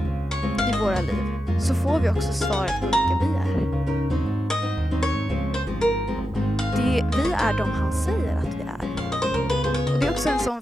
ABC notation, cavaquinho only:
X:1
M:4/4
L:1/16
Q:1/4=114
K:Abmix
V:1 name="Cavaquinho"
z2 d2 f e2 d6- d z2 | z2 f g a2 b8 z2 | z2 e4 d4 c2 B3 z | z2 f4 e d c6 z2 |
[K:Bbm] z4 f e c B _c =c d e f d A F |]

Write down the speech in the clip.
i våra liv så får vi också svaret på vilka vi är. Det, vi är de han säger att vi är. Och Det är också en sån